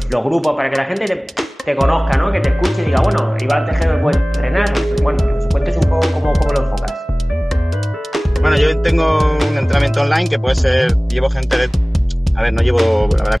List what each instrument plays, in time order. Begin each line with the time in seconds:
0.01 808-style bass E1, closed hi-hat
0.12 closed hi-hat
0.44 closed hi-hat
0.75 cross-stick, closed hi-hat
0.96 closed hi-hat
1.07 closed hi-hat
1.29 closed hi-hat
1.38 snare, clap
1.60 cross-stick, closed hi-hat
1.81 808-style bass A1, harp E5, kick, closed hi-hat
2.13 808-style bass A1, kick, closed hi-hat
2.23 harp D5
2.34 808-style bass A2
2.44 808-style bass A1, harp C5, kick, closed hi-hat
2.65 808-style bass A2, snare, clap, closed hi-hat
2.86 808-style bass E2, harp C5
2.97 808-style bass A2, kick, closed hi-hat
3.04 closed hi-hat
3.08 harp E5, closed hi-hat
3.18 closed hi-hat
3.40 closed hi-hat
3.50 harp E5, closed hi-hat
3.71 808-style bass A1
3.82 808-style bass E2, kick, closed hi-hat
3.92 harp D5
4.03 808-style bass E3
4.13 808-style bass A1, harp C5, kick, closed hi-hat
4.34 closed hi-hat
4.56 harp G#4
4.67 closed hi-hat
4.76 snare, clap
4.98 808-style bass A1, kick, closed hi-hat
5.19 808-style bass F1, harp E5, kick, closed hi-hat
5.51 808-style bass F1, kick, closed hi-hat
5.61 harp D5
5.72 808-style bass C2
5.82 808-style bass F2, harp C5, kick, closed hi-hat
6.03 snare, clap, closed hi-hat
6.25 808-style bass F1, harp C5
6.35 808-style bass F1, kick, closed hi-hat
6.42 harp E5, closed hi-hat
6.49 closed hi-hat
6.56 closed hi-hat
6.77 808-style bass E1, closed hi-hat
6.88 harp E5, closed hi-hat
7.09 808-style bass E1
7.20 closed hi-hat
7.30 808-style bass E2, harp D5
7.41 808-style bass E1
7.51 808-style bass E2, harp C5, kick, cross-stick, closed hi-hat
7.72 808-style bass G#2, harp B4, closed hi-hat
7.83 closed hi-hat
7.94 harp A4
8.05 closed hi-hat
8.14 harp G#4, snare, clap
8.25 808-style bass E1, kick
8.36 808-style bass E2, harp B4, kick, cross-stick, closed hi-hat
8.57 808-style bass A1, harp E5, kick, closed hi-hat
8.89 808-style bass A1, kick, closed hi-hat
8.99 harp D5
9.10 808-style bass A2
9.20 808-style bass A1, harp C5, kick, closed hi-hat
9.41 808-style bass A2, snare, clap, closed hi-hat
9.62 808-style bass E2, harp C5
9.73 808-style bass A2, kick, closed hi-hat
9.80 closed hi-hat
9.84 harp E5, closed hi-hat
9.94 closed hi-hat
10.16 closed hi-hat
10.26 closed hi-hat
10.47 808-style bass A1
10.58 808-style bass E2, kick, closed hi-hat
10.79 808-style bass E3
10.89 808-style bass A1, kick, closed hi-hat
11.10 closed hi-hat
11.43 closed hi-hat
11.52 snare, clap
11.74 808-style bass A1, kick, closed hi-hat
11.95 808-style bass F1, kick, closed hi-hat
12.27 808-style bass F1, kick, closed hi-hat
12.48 808-style bass C2
12.58 808-style bass F2, kick, closed hi-hat
12.79 snare, clap, closed hi-hat
13.01 808-style bass F1
13.11 808-style bass F1, kick, closed hi-hat
13.18 closed hi-hat
13.25 closed hi-hat
13.32 closed hi-hat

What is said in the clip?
los grupos, para que la gente te, conozca, ¿no? Que te escuche y diga, bueno, Iván Tejero me puede entrenar. Bueno, que nos cuentes un poco cómo, cómo lo enfocas. Bueno, yo tengo un entrenamiento online que puede ser, llevo gente de a ver, no llevo, la verdad